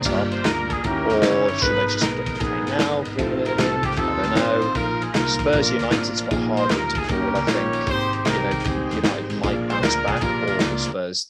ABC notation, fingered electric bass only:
X:1
M:4/4
L:1/8
Q:"Swing" 1/4=154
K:Bbmix
V:1 name="Fingered electric bass" clef=bass
G,,,2 D,,2 E,, _F,, _G,,, =G,,, | A,,,2 _C,,2 B,,, A,,, G,,, A,,, | =A,,,2 C,,2 E,, D,, _A,,, =A,,, | B,,,2 C,,2 B,,, D,, A,,, =A,,, |
B,,,2 D,,2 E,, _D,, B,,,2 | A,,,2 C,,2 D,, E,, A,,, =A,,, | B,,,2 D,, C,, B,,, G,,, _D,, =D,, |]